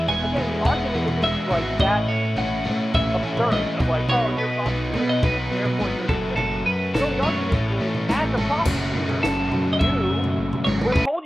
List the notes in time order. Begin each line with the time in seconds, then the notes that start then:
Already playing: E2
0.08 E1 E2 B2 E3 G#3 B3 E4 G#5, floor tom
0.36 E2 E3 G#3 B3 E4, floor tom
0.50 E3 G#3 B3 E4
0.65 E1 B3 F#5, kick, floor tom
0.79 E3 G#3 B3 E4
0.93 E2 E3 G#3 B3 E4
1.08 floor tom
1.22 E1 E2 B2 E3 G#3 B3 E4 E5, mid tom
1.50 G#1 E3 G#3 B3 E4 F#4, floor tom
1.65 E3 G#3 B3 E4
1.79 A1 A2 E3 A3 C#4 E4 D#5, kick, floor tom
2.08 A2 E3 A3 C#4 E4 C#5
2.21 A3 C#4 E4
2.36 A1 A2 E3 A3 C#4 E4 F#5, floor tom
2.64 A2 E3 A3 C#4 E4, floor tom
2.79 A3 C#4 E4
2.94 A1 C#4 E5, kick, floor tom
3.08 A3 C#4 E4
3.22 A2 E3 A3 C#4 E4
3.37 floor tom
3.50 A#1 A2 E3 A3 C#4 E4 D#5, mid tom
3.79 B1 B2 F#3 B3 D#4 F#4, kick, floor tom
3.94 B3 D#4 F#4
4.08 B1 B2 F#3 B3 D#4 F#4 C#5, floor tom
4.37 B2 F#3 B3 D#4 F#4 B4
4.50 B3 D#4 F#4
4.65 B1 B2 F#3 B3 D#4 F#4, floor tom
4.93 B2 F#3 B3 D#4 F#4, floor tom
5.08 B3 D#4 F#4 D#5
5.23 B1 D#4 B4, kick, floor tom
5.37 B3 D#4 F#4
5.51 B2 F#3 B3 D#4 F#4
5.65 floor tom
5.79 G#1 B2 F#3 B3 D#4 F#4, mid tom
6.08 F#1 F#2 C#3 F#3 A3 C#4 F#4 A4, kick, floor tom
6.22 F#3 A3 C#4 F#4
6.36 F#1 F#2 C#3 F#3 A3 C#4 F#4 A4, floor tom
6.65 F#2 F#3 A3 C#4 F#4 B4
6.79 F#3 A3 C#4 F#4
6.93 F#1 F#2 C#3 F#3 A3 C#4 F#4 A4, snare, floor tom
7.23 F#2 F#3 A3 C#4 F#4 C#5, floor tom, mid tom
7.37 F#3 A3 C#4 F#4
7.52 A1 A2 E3 A3 C#4 A4, kick, floor tom
7.66 A3 C#4 A4
7.80 A2 E3 A3 C#4 A4
7.95 floor tom
8.08 A1 A2 E3 A3 C#4 A4, snare, mid tom
8.24 A1
8.37 G#1 E3 A3 C#4 A4, floor tom, mid tom
8.51 F#1 A3 C#4 A4
8.65 F#1 F#2 C#3 F#3 A3 C#4 F#4, kick, floor tom, crash
8.94 F#2, floor tom
9.09 floor tom
9.23 F#1 A4, snare
9.52 F#2, floor tom
9.73 D#5
9.79 F#1 E5, kick, floor tom
10.11 F#2
10.24 floor tom
10.38 F#1
10.53 floor tom
10.64 G#1 F#2 C#3 F#3 A3 C#4 F#4 C#5, mid tom
10.81 mid tom
10.92 A1 A2 E3 A3 B4, kick, floor tom
10.97 C#4 E4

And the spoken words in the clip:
again, the argument isn't like that absurd of like, "Oh, you're a prosecutor, therefore you're dismissed." No, the argument is as a prosecutor, you were told